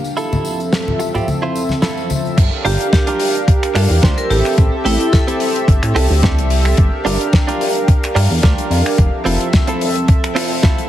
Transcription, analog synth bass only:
2.38 2.50 G1 loud
2.65 2.77 G1 medium
3.75 3.87 G2 loud
3.90 4.00 E2 medium
4.03 4.15 D2 medium
4.30 4.42 A1 medium
4.58 4.70 A1 loud
4.85 4.97 A1 medium
5.68 5.80 G1 loud
5.83 5.93 A2 loud
5.95 6.07 C2 medium
6.10 6.39 D2 medium
6.38 6.74 C2 medium
6.78 6.90 G1 loud
7.05 7.17 G1 medium
8.15 8.27 G2 loud
8.30 8.41 E2 medium
8.43 8.55 D2 medium
8.70 8.82 F2 medium
8.98 9.10 F1 loud
9.26 9.38 F1 medium

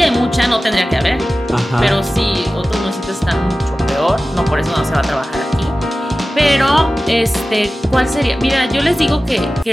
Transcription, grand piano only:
0.00 0.14 A#3 medium
0.00 0.14 C4 medium
0.00 0.15 F4 medium
0.00 0.15 G4 loud
0.00 1.21 A#4 medium
0.14 0.67 A#3 medium
0.14 0.68 C4 medium
0.14 0.68 F4 medium
0.14 0.68 G4 loud
0.71 1.13 A#3 medium
0.71 1.14 C4 medium
0.71 1.14 F4 medium
0.71 1.14 G4 medium
1.20 1.69 A#3 loud
1.20 1.69 C4 medium
1.20 1.69 F4 medium
1.20 1.70 A#4 loud
1.77 2.13 A#3 medium
1.77 2.13 C4 medium
1.77 2.13 F4 medium
1.77 2.13 G4 loud
2.16 2.69 A#3 medium
2.16 2.70 C4 medium
2.16 2.70 D#4 medium
2.16 2.70 G4 loud
2.74 3.27 A#3 medium
2.74 3.27 C4 medium
2.74 3.27 D#4 medium
2.74 3.28 G#4 medium
3.31 3.73 A#3 medium
3.31 3.73 C4 medium
3.31 3.74 D#4 medium
3.31 3.74 G4 loud
3.79 4.29 A#3 medium
3.79 4.29 C4 medium
3.79 4.29 D#4 medium
3.79 4.29 G4 medium
4.37 4.72 A#3 medium
4.37 4.73 C4 medium
4.37 4.73 D#4 medium
4.37 4.73 G4 loud
4.75 5.29 A#3 medium
4.75 5.29 C4 medium
4.75 5.29 D#4 medium
4.75 5.30 G4 loud
5.33 5.75 A#3 medium
5.33 5.75 C4 medium
5.33 5.75 D#4 medium
5.33 5.76 G4 loud
5.81 6.31 A#3 loud
5.81 6.31 C4 medium
5.81 6.31 D#4 medium
5.81 6.31 A#4 loud
6.40 6.75 A#3 medium
6.40 6.75 C4 medium
6.40 6.75 D#4 medium
6.40 6.75 G4 loud
6.78 7.31 A#3 medium
6.78 7.31 C4 medium
6.78 7.32 F4 medium
6.78 7.32 G4 loud
7.35 7.89 A#3 medium
7.35 7.89 C4 medium
7.35 7.89 F4 medium
7.35 7.89 G4 medium
7.92 8.34 A#3 medium
7.92 8.35 C4 medium
7.92 8.35 F4 medium
7.92 8.35 G4 medium
8.40 8.90 A#3 medium
8.40 8.90 C4 medium
8.40 8.91 F4 medium
8.40 8.91 G4 loud
8.98 9.08 A#3 medium
8.98 9.08 C4 medium
8.98 9.08 F4 medium
8.98 9.09 G4 medium
9.36 9.62 C4 medium
9.36 9.46 D4 medium
9.36 9.62 F4 medium
9.36 9.62 G#4 loud
9.43 9.62 D#4 medium

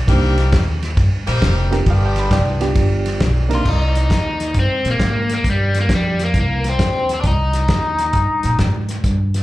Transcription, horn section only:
0.08 0.65 G3 medium
0.08 0.65 A#3 loud
0.08 0.65 C4 medium
0.08 0.65 D#4 medium
0.08 0.65 G4 loud
1.26 1.78 G3 loud
1.26 1.78 A#3 loud
1.26 1.78 C4 loud
1.26 1.78 D#4 loud
1.26 1.78 G4 loud
1.86 2.64 G3 medium
1.86 2.64 B3 medium
1.86 2.64 D4 medium
1.86 2.64 F4 medium
1.86 2.64 G4 loud

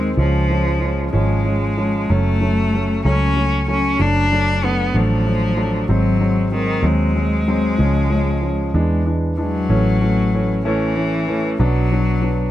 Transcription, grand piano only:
0.00 0.12 D#3 medium
0.00 0.12 G#3 soft
0.00 0.12 C4 medium
0.17 0.43 F3 medium
0.17 0.44 G#3 soft
0.17 0.44 C#4 medium
0.49 0.75 F3 medium
0.49 0.76 G#3 soft
0.49 0.76 C#4 medium
0.80 1.06 F3 soft
0.80 1.07 G#3 soft
0.80 1.07 C#4 medium
1.13 1.39 F3 medium
1.13 1.39 G#3 medium
1.13 1.39 C#4 medium
1.44 1.71 F3 soft
1.44 1.71 G#3 soft
1.44 1.71 C#4 soft
1.77 2.03 F3 medium
1.77 2.03 G#3 soft
1.77 2.04 C#4 medium
2.09 2.35 F#3 medium
2.09 2.35 A3 medium
2.09 2.36 C#4 medium
2.41 2.67 F#3 medium
2.41 2.67 A3 soft
2.41 2.67 C#4 medium
2.73 2.99 F#3 medium
2.73 2.99 A3 soft
2.73 3.00 C#4 medium
3.05 3.31 F#3 medium
3.05 3.31 A3 medium
3.05 3.31 C#4 medium
3.37 3.62 F#3 soft
3.37 3.63 A3 soft
3.37 3.63 C#4 soft
3.68 3.94 F#3 medium
3.68 3.94 A3 medium
3.68 3.94 C#4 medium
3.99 4.25 F#3 medium
3.99 4.25 A3 soft
3.99 4.26 D4 medium
4.32 4.57 F#3 medium
4.32 4.57 A3 soft
4.32 4.58 D4 medium
4.63 4.89 F#3 soft
4.63 4.88 A3 soft
4.63 4.89 D4 medium
4.94 5.20 F#3 medium
4.94 5.20 A3 medium
4.94 5.20 D4 medium
5.25 5.51 F#3 soft
5.25 5.52 A3 soft
5.25 5.52 D4 medium
5.57 5.83 F#3 medium
5.57 5.83 A3 medium
5.57 5.83 D4 medium
5.89 6.15 F#3 medium
5.89 6.15 G#3 medium
5.89 6.15 C4 medium
6.20 6.46 F#3 medium
6.20 6.46 G#3 medium
6.20 6.47 C4 medium
6.52 6.78 F#3 medium
6.52 6.78 G#3 soft
6.52 6.78 C4 medium
6.83 7.09 F#3 medium
6.83 7.09 G#3 medium
6.83 7.09 C4 medium
7.15 7.41 F#3 soft
7.15 7.41 G#3 soft
7.15 7.42 C4 medium
7.48 7.73 F#3 medium
7.48 7.73 G#3 medium
7.48 7.74 C4 medium
7.78 8.05 F3 medium
7.78 8.05 G#3 medium
7.78 8.05 C#4 medium
8.10 8.36 F3 medium
8.10 8.37 G#3 soft
8.10 8.37 C#4 medium
8.41 8.68 F3 medium
8.41 8.69 G#3 soft
8.41 8.69 C#4 soft
8.74 9.01 E3 medium
8.74 9.01 G#3 medium
8.74 9.01 D4 medium
9.05 9.32 E3 soft
9.05 9.32 G#3 soft
9.05 9.33 D4 soft
9.37 9.64 E3 medium
9.37 9.64 G#3 soft
9.37 9.64 D4 medium
9.69 9.96 E3 medium
9.69 9.96 A3 medium
9.69 9.96 C#4 medium
10.01 10.28 E3 medium
10.01 10.28 A3 medium
10.01 10.28 C#4 medium
10.34 10.60 E3 medium
10.34 10.60 A3 soft
10.34 10.60 C#4 medium
10.65 10.91 E3 medium
10.65 10.91 A3 medium
10.65 10.92 C#4 medium
10.96 11.23 E3 medium
10.96 11.22 A3 soft
10.96 11.23 C#4 medium
11.28 11.54 E3 medium
11.28 11.54 A3 medium
11.28 11.54 C#4 medium
11.59 11.86 F#3 medium
11.59 11.86 B3 medium
11.59 11.86 D4 medium
11.92 12.18 F#3 medium
11.92 12.18 B3 soft
11.92 12.18 D4 medium
12.22 12.48 F#3 soft
12.22 12.48 B3 medium
12.22 12.49 D4 medium

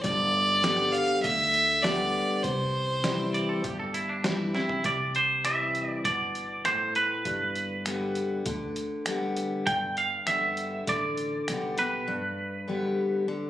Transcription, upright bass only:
0.04 0.98 G1 loud
1.24 2.18 D2 medium
2.44 3.39 C2 medium
3.64 4.59 G1 medium
4.85 5.79 C2 medium
6.05 6.99 G1 medium
7.25 8.20 G1 medium
8.46 9.41 D2 medium
9.67 10.14 G1 medium
10.27 10.78 G1 medium
10.88 11.39 A1 medium
11.48 11.99 B1 medium

